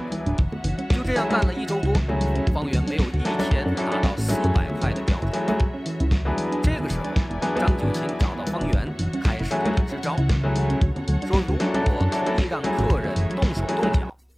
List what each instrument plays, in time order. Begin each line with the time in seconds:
Already playing: grand piano F#3 B3 D4 E4 G#4, string section E4 B4 D5 G#5
0.00 synth arpeggio sound B3
0.12 synth arpeggio sound E3, open hi-hat, high conga
0.26 analog synth bass D1, synth arpeggio sound D4, closed hi-hat
0.38 analog synth bass F#1, synth arpeggio sound E3, string section F#4 C#5 E5 F#5, kick, closed hi-hat
0.52 synth arpeggio sound A3, low conga
0.64 analog synth bass F#1, synth arpeggio sound E3, open hi-hat
0.78 synth arpeggio sound C#4, closed hi-hat, high conga
0.90 synth arpeggio sound E3, kick, snare, closed hi-hat
1.04 analog synth bass F#1, synth arpeggio sound E4, closed hi-hat
1.16 synth arpeggio sound E3, grand piano F#3 A3 C#4 E4 G#4, open hi-hat
1.30 grand piano F#3 A3 C#4 E4 G#4, synth arpeggio sound A3, closed hi-hat, high conga
1.42 synth arpeggio sound F#3, kick, closed hi-hat
1.56 synth arpeggio sound C#4
1.68 synth arpeggio sound E3, open hi-hat
1.83 analog synth bass C#2, synth arpeggio sound E4, closed hi-hat
1.95 synth arpeggio sound E3, kick, snare, closed hi-hat
2.08 grand piano F#3 A3 C#4 E4 G#4, synth arpeggio sound A3, low conga
2.20 synth arpeggio sound E3, open hi-hat, high conga
2.35 synth arpeggio sound C#4, closed hi-hat
2.47 analog synth bass D2, synth arpeggio sound F#3, string section F#4 A4 F#5, kick, closed hi-hat
2.61 synth arpeggio sound C#4, low conga
2.73 analog synth bass D2, synth arpeggio sound F#3, open hi-hat
2.86 synth arpeggio sound D4, open hi-hat, high conga
2.98 synth arpeggio sound F#3, kick, snare, closed hi-hat
3.13 analog synth bass D2, synth arpeggio sound F#4, closed hi-hat
3.25 grand piano F#3 C#4 D4 E4 A4, synth arpeggio sound F#3, snare, open hi-hat
3.39 grand piano F#3 C#4 D4 E4 A4, synth arpeggio sound C#4, closed hi-hat, high conga
3.51 synth arpeggio sound A3, kick, closed hi-hat
3.65 analog synth bass F#2, synth arpeggio sound D4
3.77 grand piano F#3 C#4 D4 E4 A4, synth arpeggio sound C#4, open hi-hat
3.91 grand piano F#3 C#4 D4 E4 A4, synth arpeggio sound D4, closed hi-hat
4.03 synth arpeggio sound C#4, kick, snare, closed hi-hat
4.18 analog synth bass A1, synth arpeggio sound A3
4.28 grand piano F#3 A3 C#4 E4 G#4, synth arpeggio sound D4, open hi-hat, high conga
4.44 analog synth bass F#2, synth arpeggio sound C#4, closed hi-hat
4.55 analog synth bass F#1, synth arpeggio sound E3, string section F#4 E5, kick, closed hi-hat
4.70 synth arpeggio sound A3, low conga
4.81 analog synth bass F#1, synth arpeggio sound E3, open hi-hat
4.95 synth arpeggio sound C#4, closed hi-hat, high conga
5.08 synth arpeggio sound E3, kick, snare, closed hi-hat
5.22 analog synth bass F#1, synth arpeggio sound E4, closed hi-hat
5.33 synth arpeggio sound E3, grand piano F#3 A3 C#4 E4 G#4, open hi-hat
5.47 grand piano F#3 A3 C#4 E4 G#4, synth arpeggio sound A3, closed hi-hat, high conga
5.59 synth arpeggio sound F#3, kick, closed hi-hat
5.74 synth arpeggio sound C#4
5.86 synth arpeggio sound E3, open hi-hat
6.00 analog synth bass C#2, synth arpeggio sound E4, closed hi-hat
6.11 synth arpeggio sound E3, kick, snare, closed hi-hat
6.25 grand piano F#3 B3 D4 E4 G#4, synth arpeggio sound A3, low conga
6.37 synth arpeggio sound E3, string section E4 B4 D5 G#5, open hi-hat, high conga
6.52 synth arpeggio sound D4, closed hi-hat
6.64 analog synth bass E1, synth arpeggio sound E3, kick, closed hi-hat
6.78 synth arpeggio sound B3, low conga
6.90 analog synth bass E1, synth arpeggio sound E3, open hi-hat
7.04 synth arpeggio sound D4, closed hi-hat, high conga
7.16 synth arpeggio sound E3, kick, snare, closed hi-hat
7.30 analog synth bass E1, synth arpeggio sound E4, closed hi-hat
7.42 synth arpeggio sound E3, grand piano F#3 B3 D4 E4 G#4, snare, open hi-hat
7.55 grand piano F#3 B3 D4 E4 G#4, synth arpeggio sound B3, closed hi-hat, high conga
7.68 synth arpeggio sound G#3, kick, closed hi-hat
7.83 analog synth bass G#1, synth arpeggio sound D4
7.95 synth arpeggio sound E3, open hi-hat
8.09 synth arpeggio sound E4, closed hi-hat
8.21 synth arpeggio sound E3, kick, snare, closed hi-hat
8.35 synth arpeggio sound B3
8.47 synth arpeggio sound E3, open hi-hat, high conga
8.61 analog synth bass D1, synth arpeggio sound D4, closed hi-hat
8.73 analog synth bass F#1, synth arpeggio sound E3, string section F#4 C#5 E5 F#5, kick, closed hi-hat
8.87 synth arpeggio sound A3, low conga
8.99 analog synth bass F#1, synth arpeggio sound E3, open hi-hat
9.13 synth arpeggio sound C#4, closed hi-hat, high conga
9.25 synth arpeggio sound E3, kick, snare, closed hi-hat
9.39 analog synth bass F#1, synth arpeggio sound E4, closed hi-hat
9.51 synth arpeggio sound E3, grand piano F#3 A3 C#4 E4 G#4, open hi-hat
9.65 grand piano F#3 A3 C#4 E4 G#4, synth arpeggio sound A3, closed hi-hat, high conga
9.77 synth arpeggio sound F#3, kick, closed hi-hat
9.92 synth arpeggio sound C#4
10.03 synth arpeggio sound E3, open hi-hat
10.17 analog synth bass C#2, synth arpeggio sound E4, closed hi-hat
10.29 synth arpeggio sound E3, kick, snare, closed hi-hat
10.43 grand piano F#3 A3 C#4 E4 G#4, synth arpeggio sound A3, low conga
10.55 synth arpeggio sound E3, open hi-hat, high conga
10.70 synth arpeggio sound C#4, closed hi-hat
10.81 analog synth bass D2, synth arpeggio sound F#3, string section F#4 A4 F#5, kick, closed hi-hat
10.96 synth arpeggio sound C#4, closed hi-hat, low conga
11.08 analog synth bass D2, synth arpeggio sound F#3, open hi-hat
11.21 synth arpeggio sound D4, closed hi-hat, high conga
11.33 synth arpeggio sound F#3, kick, snare, closed hi-hat
11.48 analog synth bass D2, synth arpeggio sound F#4, closed hi-hat
11.60 grand piano F#3 C#4 D4 E4 A4, synth arpeggio sound F#3, snare, open hi-hat
11.74 grand piano F#3 C#4 D4 E4 A4, synth arpeggio sound C#4, closed hi-hat, high conga
11.86 synth arpeggio sound A3, kick, closed hi-hat
12.00 analog synth bass F#2, synth arpeggio sound D4, closed hi-hat
12.12 grand piano F#3 C#4 D4 E4 A4, synth arpeggio sound C#5, open hi-hat
12.26 grand piano F#3 C#4 D4 E4 A4, synth arpeggio sound D4, closed hi-hat
12.38 synth arpeggio sound D4, kick, snare, closed hi-hat
12.52 synth arpeggio sound A4
12.63 grand piano F#3 A3 C#4 E4 G#4, synth arpeggio sound C#4, open hi-hat, high conga
12.78 analog synth bass A1, synth arpeggio sound F#4, closed hi-hat
12.90 analog synth bass F#1, synth arpeggio sound E3, string section F#4 E5, kick, closed hi-hat
13.04 synth arpeggio sound A3, low conga
13.16 analog synth bass F#1, synth arpeggio sound E3, open hi-hat
13.30 synth arpeggio sound F#3, closed hi-hat, high conga
13.42 synth arpeggio sound E3, kick, snare, closed hi-hat
13.57 analog synth bass F#1, synth arpeggio sound E4, closed hi-hat
13.68 synth arpeggio sound E3, grand piano F#3 A3 C#4 E4 G#4, open hi-hat
13.82 grand piano F#3 A3 C#4 E4 G#4, synth arpeggio sound A3, closed hi-hat, high conga
13.94 synth arpeggio sound F#3, kick, closed hi-hat